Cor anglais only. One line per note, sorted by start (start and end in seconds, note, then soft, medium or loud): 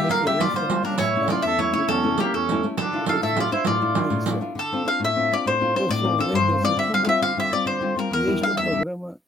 0.11 0.25 A#4 medium
0.27 0.40 G4 medium
0.40 0.53 F4 medium
0.54 0.82 F4 medium
0.86 0.98 D4 medium
1.00 1.28 E4 medium
1.31 1.43 F4 medium
1.46 1.60 A4 medium
1.62 1.74 E4 medium
1.75 1.88 E4 medium
1.91 2.18 C#4 medium
2.22 2.33 A#3 medium
2.36 2.65 C#4 medium
2.78 3.05 D4 medium
3.07 3.20 A4 medium
3.23 3.37 A4 medium
3.40 3.51 F4 medium
3.53 3.65 E4 medium
3.67 4.38 F4 medium